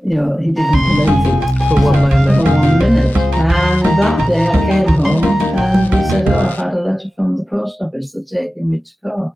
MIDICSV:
0, 0, Header, 1, 6, 480
1, 0, Start_track
1, 0, Key_signature, -4, "minor"
1, 0, Tempo, 346021
1, 1014, Time_signature, 4, 2, 24, 8
1, 12010, End_track
2, 0, Start_track
2, 0, Title_t, "Erhu"
2, 0, Program_c, 0, 110
2, 793, Note_on_c, 0, 82, 91
2, 1029, Note_on_c, 0, 84, 102
2, 1050, Note_off_c, 0, 82, 0
2, 1484, Note_off_c, 0, 84, 0
2, 1492, Note_on_c, 0, 80, 91
2, 1939, Note_off_c, 0, 80, 0
2, 1970, Note_on_c, 0, 80, 96
2, 2079, Note_off_c, 0, 80, 0
2, 2219, Note_on_c, 0, 80, 96
2, 2700, Note_on_c, 0, 77, 82
2, 2721, Note_off_c, 0, 80, 0
2, 2931, Note_off_c, 0, 77, 0
2, 2939, Note_on_c, 0, 77, 94
2, 3160, Note_off_c, 0, 77, 0
2, 3181, Note_on_c, 0, 75, 80
2, 3397, Note_off_c, 0, 75, 0
2, 3406, Note_on_c, 0, 77, 90
2, 3890, Note_on_c, 0, 72, 81
2, 3911, Note_off_c, 0, 77, 0
2, 4367, Note_off_c, 0, 72, 0
2, 4375, Note_on_c, 0, 72, 84
2, 4599, Note_off_c, 0, 72, 0
2, 4617, Note_on_c, 0, 82, 87
2, 4725, Note_off_c, 0, 82, 0
2, 4858, Note_on_c, 0, 84, 96
2, 5304, Note_off_c, 0, 84, 0
2, 5331, Note_on_c, 0, 82, 91
2, 5781, Note_off_c, 0, 82, 0
2, 5811, Note_on_c, 0, 82, 95
2, 5920, Note_off_c, 0, 82, 0
2, 6043, Note_on_c, 0, 82, 88
2, 6518, Note_on_c, 0, 79, 79
2, 6539, Note_off_c, 0, 82, 0
2, 6746, Note_off_c, 0, 79, 0
2, 6754, Note_on_c, 0, 82, 94
2, 6868, Note_off_c, 0, 82, 0
2, 7003, Note_on_c, 0, 84, 80
2, 7115, Note_off_c, 0, 84, 0
2, 7242, Note_on_c, 0, 82, 85
2, 7696, Note_off_c, 0, 82, 0
2, 7721, Note_on_c, 0, 79, 86
2, 8176, Note_off_c, 0, 79, 0
2, 8223, Note_on_c, 0, 79, 73
2, 8556, Note_off_c, 0, 79, 0
2, 8695, Note_on_c, 0, 77, 79
2, 8920, Note_off_c, 0, 77, 0
2, 12010, End_track
3, 0, Start_track
3, 0, Title_t, "Nylon-string guitar"
3, 0, Program_c, 1, 24
3, 1482, Note_on_c, 1, 60, 65
3, 1493, Note_on_c, 1, 65, 64
3, 1500, Note_on_c, 1, 68, 75
3, 1572, Note_off_c, 1, 60, 0
3, 1578, Note_off_c, 1, 65, 0
3, 1581, Note_off_c, 1, 68, 0
3, 1728, Note_on_c, 1, 60, 61
3, 1736, Note_on_c, 1, 65, 55
3, 1744, Note_on_c, 1, 68, 76
3, 1983, Note_off_c, 1, 60, 0
3, 1987, Note_off_c, 1, 65, 0
3, 1991, Note_off_c, 1, 68, 0
3, 2439, Note_on_c, 1, 60, 64
3, 2447, Note_on_c, 1, 65, 60
3, 2452, Note_on_c, 1, 68, 69
3, 2783, Note_off_c, 1, 60, 0
3, 2787, Note_off_c, 1, 65, 0
3, 2788, Note_off_c, 1, 68, 0
3, 3402, Note_on_c, 1, 60, 64
3, 3408, Note_on_c, 1, 65, 60
3, 3414, Note_on_c, 1, 68, 80
3, 3493, Note_off_c, 1, 60, 0
3, 3494, Note_off_c, 1, 65, 0
3, 3498, Note_off_c, 1, 68, 0
3, 3636, Note_on_c, 1, 60, 62
3, 3644, Note_on_c, 1, 65, 58
3, 3648, Note_on_c, 1, 67, 73
3, 3898, Note_off_c, 1, 60, 0
3, 3900, Note_off_c, 1, 65, 0
3, 3904, Note_off_c, 1, 67, 0
3, 4366, Note_on_c, 1, 60, 62
3, 4373, Note_on_c, 1, 65, 59
3, 4379, Note_on_c, 1, 68, 74
3, 4707, Note_off_c, 1, 60, 0
3, 4711, Note_off_c, 1, 65, 0
3, 4713, Note_off_c, 1, 68, 0
3, 5327, Note_on_c, 1, 58, 69
3, 5333, Note_on_c, 1, 63, 64
3, 5341, Note_on_c, 1, 67, 72
3, 5416, Note_off_c, 1, 58, 0
3, 5419, Note_off_c, 1, 63, 0
3, 5422, Note_off_c, 1, 67, 0
3, 5570, Note_on_c, 1, 58, 63
3, 5577, Note_on_c, 1, 63, 63
3, 5581, Note_on_c, 1, 67, 75
3, 5826, Note_off_c, 1, 58, 0
3, 5829, Note_off_c, 1, 63, 0
3, 5831, Note_off_c, 1, 67, 0
3, 6291, Note_on_c, 1, 58, 62
3, 6298, Note_on_c, 1, 63, 59
3, 6306, Note_on_c, 1, 67, 68
3, 6631, Note_off_c, 1, 58, 0
3, 6635, Note_off_c, 1, 63, 0
3, 6637, Note_off_c, 1, 67, 0
3, 7246, Note_on_c, 1, 58, 69
3, 7254, Note_on_c, 1, 63, 61
3, 7262, Note_on_c, 1, 65, 74
3, 7337, Note_off_c, 1, 58, 0
3, 7341, Note_off_c, 1, 63, 0
3, 7345, Note_off_c, 1, 65, 0
3, 7494, Note_on_c, 1, 58, 66
3, 7502, Note_on_c, 1, 63, 59
3, 7503, Note_on_c, 1, 67, 70
3, 7749, Note_off_c, 1, 58, 0
3, 7750, Note_off_c, 1, 63, 0
3, 7753, Note_off_c, 1, 67, 0
3, 8203, Note_on_c, 1, 58, 63
3, 8211, Note_on_c, 1, 63, 59
3, 8217, Note_on_c, 1, 67, 71
3, 8547, Note_off_c, 1, 58, 0
3, 8551, Note_off_c, 1, 63, 0
3, 8553, Note_off_c, 1, 67, 0
3, 8687, Note_on_c, 1, 60, 80
3, 8691, Note_on_c, 1, 65, 70
3, 8691, Note_on_c, 1, 68, 80
3, 8916, Note_off_c, 1, 60, 0
3, 8916, Note_off_c, 1, 68, 0
3, 8917, Note_off_c, 1, 65, 0
3, 12010, End_track
4, 0, Start_track
4, 0, Title_t, "Upright bass"
4, 0, Program_c, 2, 32
4, 1013, Note_on_c, 2, 29, 80
4, 1397, Note_off_c, 2, 29, 0
4, 1486, Note_on_c, 2, 29, 93
4, 1873, Note_off_c, 2, 29, 0
4, 1967, Note_on_c, 2, 36, 85
4, 2354, Note_off_c, 2, 36, 0
4, 2453, Note_on_c, 2, 29, 79
4, 2838, Note_off_c, 2, 29, 0
4, 2932, Note_on_c, 2, 29, 85
4, 3317, Note_off_c, 2, 29, 0
4, 3406, Note_on_c, 2, 29, 91
4, 3793, Note_off_c, 2, 29, 0
4, 3886, Note_on_c, 2, 36, 89
4, 4274, Note_off_c, 2, 36, 0
4, 4374, Note_on_c, 2, 37, 89
4, 4856, Note_off_c, 2, 37, 0
4, 4856, Note_on_c, 2, 39, 88
4, 5241, Note_off_c, 2, 39, 0
4, 5328, Note_on_c, 2, 39, 89
4, 5716, Note_off_c, 2, 39, 0
4, 5811, Note_on_c, 2, 34, 88
4, 6198, Note_off_c, 2, 34, 0
4, 6296, Note_on_c, 2, 39, 83
4, 6681, Note_off_c, 2, 39, 0
4, 6772, Note_on_c, 2, 39, 84
4, 7159, Note_off_c, 2, 39, 0
4, 7245, Note_on_c, 2, 39, 86
4, 7634, Note_off_c, 2, 39, 0
4, 7724, Note_on_c, 2, 34, 80
4, 8114, Note_off_c, 2, 34, 0
4, 8214, Note_on_c, 2, 39, 82
4, 8600, Note_off_c, 2, 39, 0
4, 8691, Note_on_c, 2, 29, 82
4, 8918, Note_off_c, 2, 29, 0
4, 12010, End_track
5, 0, Start_track
5, 0, Title_t, "Two-headed folk drums"
5, 1015, Note_on_c, 9, 36, 73
5, 1154, Note_off_c, 9, 36, 0
5, 1495, Note_on_c, 9, 37, 76
5, 1633, Note_off_c, 9, 37, 0
5, 2452, Note_on_c, 9, 37, 78
5, 2453, Note_on_c, 9, 36, 70
5, 2591, Note_off_c, 9, 37, 0
5, 2592, Note_off_c, 9, 36, 0
5, 2935, Note_on_c, 9, 36, 69
5, 3073, Note_off_c, 9, 36, 0
5, 3414, Note_on_c, 9, 37, 80
5, 3553, Note_off_c, 9, 37, 0
5, 4375, Note_on_c, 9, 36, 80
5, 4376, Note_on_c, 9, 37, 77
5, 4514, Note_off_c, 9, 36, 0
5, 4515, Note_off_c, 9, 37, 0
5, 4856, Note_on_c, 9, 36, 76
5, 4995, Note_off_c, 9, 36, 0
5, 5339, Note_on_c, 9, 37, 74
5, 5478, Note_off_c, 9, 37, 0
5, 6298, Note_on_c, 9, 36, 74
5, 6299, Note_on_c, 9, 37, 74
5, 6436, Note_off_c, 9, 36, 0
5, 6438, Note_off_c, 9, 37, 0
5, 6775, Note_on_c, 9, 36, 75
5, 6914, Note_off_c, 9, 36, 0
5, 7255, Note_on_c, 9, 37, 78
5, 7394, Note_off_c, 9, 37, 0
5, 8214, Note_on_c, 9, 37, 72
5, 8215, Note_on_c, 9, 36, 77
5, 8353, Note_off_c, 9, 37, 0
5, 8354, Note_off_c, 9, 36, 0
5, 8695, Note_on_c, 9, 36, 84
5, 8834, Note_off_c, 9, 36, 0
5, 12010, End_track
6, 0, Start_track
6, 0, Title_t, "Drums"
6, 1013, Note_on_c, 9, 74, 67
6, 1016, Note_on_c, 9, 65, 61
6, 1152, Note_off_c, 9, 74, 0
6, 1154, Note_off_c, 9, 65, 0
6, 1252, Note_on_c, 9, 63, 64
6, 1390, Note_off_c, 9, 63, 0
6, 1490, Note_on_c, 9, 65, 64
6, 1492, Note_on_c, 9, 63, 70
6, 1492, Note_on_c, 9, 73, 64
6, 1628, Note_off_c, 9, 65, 0
6, 1630, Note_off_c, 9, 63, 0
6, 1631, Note_off_c, 9, 73, 0
6, 1731, Note_on_c, 9, 65, 58
6, 1734, Note_on_c, 9, 73, 71
6, 1869, Note_off_c, 9, 65, 0
6, 1873, Note_off_c, 9, 73, 0
6, 1972, Note_on_c, 9, 65, 62
6, 1973, Note_on_c, 9, 74, 63
6, 2110, Note_off_c, 9, 65, 0
6, 2112, Note_off_c, 9, 74, 0
6, 2450, Note_on_c, 9, 65, 65
6, 2451, Note_on_c, 9, 63, 80
6, 2453, Note_on_c, 9, 73, 65
6, 2589, Note_off_c, 9, 63, 0
6, 2589, Note_off_c, 9, 65, 0
6, 2591, Note_off_c, 9, 73, 0
6, 2688, Note_on_c, 9, 65, 65
6, 2692, Note_on_c, 9, 73, 61
6, 2827, Note_off_c, 9, 65, 0
6, 2830, Note_off_c, 9, 73, 0
6, 2926, Note_on_c, 9, 74, 65
6, 2928, Note_on_c, 9, 65, 63
6, 3064, Note_off_c, 9, 74, 0
6, 3067, Note_off_c, 9, 65, 0
6, 3169, Note_on_c, 9, 63, 65
6, 3308, Note_off_c, 9, 63, 0
6, 3407, Note_on_c, 9, 65, 66
6, 3408, Note_on_c, 9, 63, 75
6, 3411, Note_on_c, 9, 73, 59
6, 3546, Note_off_c, 9, 65, 0
6, 3547, Note_off_c, 9, 63, 0
6, 3550, Note_off_c, 9, 73, 0
6, 3648, Note_on_c, 9, 73, 72
6, 3652, Note_on_c, 9, 65, 60
6, 3786, Note_off_c, 9, 73, 0
6, 3790, Note_off_c, 9, 65, 0
6, 3892, Note_on_c, 9, 65, 65
6, 3892, Note_on_c, 9, 74, 65
6, 4031, Note_off_c, 9, 65, 0
6, 4031, Note_off_c, 9, 74, 0
6, 4371, Note_on_c, 9, 63, 80
6, 4372, Note_on_c, 9, 65, 65
6, 4375, Note_on_c, 9, 73, 66
6, 4510, Note_off_c, 9, 63, 0
6, 4511, Note_off_c, 9, 65, 0
6, 4514, Note_off_c, 9, 73, 0
6, 4612, Note_on_c, 9, 73, 62
6, 4614, Note_on_c, 9, 65, 66
6, 4751, Note_off_c, 9, 73, 0
6, 4752, Note_off_c, 9, 65, 0
6, 4849, Note_on_c, 9, 74, 67
6, 4856, Note_on_c, 9, 65, 63
6, 4987, Note_off_c, 9, 74, 0
6, 4995, Note_off_c, 9, 65, 0
6, 5331, Note_on_c, 9, 73, 64
6, 5333, Note_on_c, 9, 63, 76
6, 5336, Note_on_c, 9, 65, 64
6, 5470, Note_off_c, 9, 73, 0
6, 5471, Note_off_c, 9, 63, 0
6, 5475, Note_off_c, 9, 65, 0
6, 5572, Note_on_c, 9, 73, 74
6, 5579, Note_on_c, 9, 65, 57
6, 5711, Note_off_c, 9, 73, 0
6, 5718, Note_off_c, 9, 65, 0
6, 5810, Note_on_c, 9, 74, 63
6, 5822, Note_on_c, 9, 65, 61
6, 5949, Note_off_c, 9, 74, 0
6, 5960, Note_off_c, 9, 65, 0
6, 6291, Note_on_c, 9, 63, 79
6, 6293, Note_on_c, 9, 73, 68
6, 6295, Note_on_c, 9, 65, 66
6, 6295, Note_on_c, 9, 66, 69
6, 6430, Note_off_c, 9, 63, 0
6, 6432, Note_off_c, 9, 73, 0
6, 6434, Note_off_c, 9, 65, 0
6, 6434, Note_off_c, 9, 66, 0
6, 6535, Note_on_c, 9, 73, 63
6, 6536, Note_on_c, 9, 65, 62
6, 6673, Note_off_c, 9, 73, 0
6, 6675, Note_off_c, 9, 65, 0
6, 6774, Note_on_c, 9, 65, 67
6, 6778, Note_on_c, 9, 74, 65
6, 6913, Note_off_c, 9, 65, 0
6, 6916, Note_off_c, 9, 74, 0
6, 7013, Note_on_c, 9, 63, 68
6, 7152, Note_off_c, 9, 63, 0
6, 7250, Note_on_c, 9, 63, 75
6, 7253, Note_on_c, 9, 73, 60
6, 7257, Note_on_c, 9, 65, 67
6, 7388, Note_off_c, 9, 63, 0
6, 7392, Note_off_c, 9, 73, 0
6, 7395, Note_off_c, 9, 65, 0
6, 7490, Note_on_c, 9, 63, 79
6, 7492, Note_on_c, 9, 73, 68
6, 7497, Note_on_c, 9, 65, 60
6, 7629, Note_off_c, 9, 63, 0
6, 7631, Note_off_c, 9, 73, 0
6, 7635, Note_off_c, 9, 65, 0
6, 7733, Note_on_c, 9, 74, 63
6, 7737, Note_on_c, 9, 65, 65
6, 7871, Note_off_c, 9, 74, 0
6, 7876, Note_off_c, 9, 65, 0
6, 7968, Note_on_c, 9, 63, 90
6, 8107, Note_off_c, 9, 63, 0
6, 8212, Note_on_c, 9, 65, 64
6, 8215, Note_on_c, 9, 73, 69
6, 8351, Note_off_c, 9, 65, 0
6, 8353, Note_off_c, 9, 73, 0
6, 8450, Note_on_c, 9, 64, 68
6, 8455, Note_on_c, 9, 65, 64
6, 8459, Note_on_c, 9, 73, 62
6, 8589, Note_off_c, 9, 64, 0
6, 8594, Note_off_c, 9, 65, 0
6, 8598, Note_off_c, 9, 73, 0
6, 8691, Note_on_c, 9, 66, 89
6, 8692, Note_on_c, 9, 64, 93
6, 8697, Note_on_c, 9, 74, 87
6, 8830, Note_off_c, 9, 66, 0
6, 8831, Note_off_c, 9, 64, 0
6, 8836, Note_off_c, 9, 74, 0
6, 12010, End_track
0, 0, End_of_file